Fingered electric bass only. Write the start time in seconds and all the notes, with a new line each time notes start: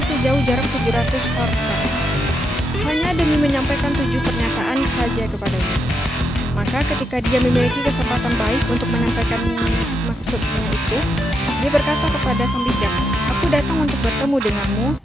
0.02 E1
0.17 E1
0.47 E1
0.63 G1
0.78 E1
1.08 E1
1.23 E1
1.38 E1
1.53 D2
1.69 G1
1.84 E1
1.98 G1
2.28 E1
2.44 E1
2.58 E1
3.02 E1
3.19 A1
3.34 E1
3.49 G1
3.64 E1
3.80 E1
3.94 E1
4.25 E1
4.40 G1
4.85 E1
5.00 E1
5.46 E1
5.60 A1
5.75 E1
5.90 G1
6.05 E1
6.21 E1
6.35 E1
6.66 E1
6.80 G1
7.26 A1
7.41 A1
7.86 A1
8.01 D2
8.16 A1
8.32 C2
8.46 A1
8.61 A1
8.77 A1
9.06 A1
9.21 C2
9.67 A1
9.82 A1
10.28 A1
10.43 D2
10.57 A1
10.72 C2
10.87 A1
11.03 A1
11.18 A1
11.32 C2
11.47 D2
11.63 A1
11.78 D2
12.08 C2
12.23 C2
12.68 C2
12.83 F2
12.98 C2
13.13 D2
13.28 C2
13.43 C2
13.58 C2
13.88 C2
14.04 D2
14.49 C2
14.64 C2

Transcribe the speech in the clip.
sejauh jarak 700 farsak hanya demi menyampaikan tujuh pernyataan saja kepadanya. Maka ketika dia memiliki kesempatan baik untuk menyampaikan maksudnya itu, dia berkata kepada sang bijak, Aku datang untuk bertemu denganmu